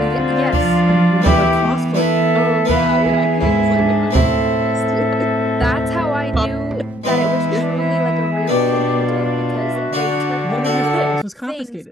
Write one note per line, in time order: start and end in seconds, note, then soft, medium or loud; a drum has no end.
0.00 0.49 D3 medium
0.00 0.53 D3 medium
0.00 0.17 A3 medium
0.00 1.19 A3 medium
0.00 1.20 D4 medium
0.00 1.20 F4 medium
0.00 1.22 F4 medium
0.00 0.51 D5 medium
0.18 0.56 C4 medium
0.18 frame drum soft
0.53 1.21 F3 medium
0.53 1.24 F3 medium
0.53 1.27 D4 medium
0.53 1.29 D5 medium
0.53 frame drum medium
0.89 frame drum soft
1.22 2.65 E3 medium
1.22 1.93 A3 soft
1.22 1.94 B3 medium
1.22 1.95 E4 soft
1.22 1.63 E4 medium
1.22 1.71 G4 loud
1.26 2.66 E3 medium
1.26 1.73 E5 medium
1.26 frame drum medium
1.62 2.68 B3 medium
1.94 2.65 A3 medium
1.94 2.64 B3 soft
1.94 2.66 E4 medium
1.94 2.72 A4 medium
2.00 2.66 E5 medium
2.65 3.37 E3 medium
2.65 4.09 B3 medium
2.65 3.43 B3 medium
2.65 4.09 E4 soft
2.69 3.44 E3 medium
2.69 3.03 B4 medium
2.69 3.40 E5 medium
2.69 frame drum medium
3.04 4.12 G#4 medium
3.04 frame drum medium
3.41 4.10 G#2 soft
3.41 4.15 G#2 medium
3.41 3.77 E4 medium
3.41 4.13 E5 medium
3.41 frame drum medium
3.78 4.16 D4 medium
3.78 frame drum medium
4.11 6.83 A2 soft
4.11 7.01 A3 soft
4.11 7.02 C4 soft
4.11 6.87 C4 medium
4.11 7.02 E4 soft
4.15 6.83 A2 medium
4.15 6.67 A4 medium
4.15 6.71 E5 medium
4.15 frame drum medium
5.62 frame drum medium
5.97 frame drum soft
6.33 frame drum medium
6.71 frame drum soft
7.04 8.53 E3 medium
7.04 8.47 E3 soft
7.04 8.46 G#3 soft
7.04 8.46 B3 soft
7.04 7.57 E4 medium
7.04 8.47 E4 soft
7.04 7.76 E5 medium
7.08 7.76 B3 soft
7.62 7.77 D4 medium
7.77 8.52 B3 soft
7.77 8.31 E4 medium
7.77 8.52 E5 medium
8.32 8.50 G#4 medium
8.47 9.91 B2 soft
8.47 9.89 B3 soft
8.47 9.90 D4 soft
8.47 9.22 D4 medium
8.47 9.04 G4 medium
8.47 9.23 D5 medium
8.52 9.94 B2 medium
9.07 9.22 F4 medium
9.23 9.93 D4 medium
9.23 9.75 F4 medium
9.23 9.60 D5 soft
9.59 9.95 E5 soft
9.75 10.47 F#4 medium
9.93 11.22 D3 medium
9.93 11.22 D3 soft
9.93 10.63 D4 soft
9.93 10.66 D4 medium
9.93 10.64 F#4 soft
9.93 10.67 F#5 medium
10.48 10.64 G4 medium
10.65 11.22 D4 soft
10.65 11.22 D4 medium
10.65 11.22 F#4 soft
10.65 11.22 A4 medium
10.65 11.22 F#5 medium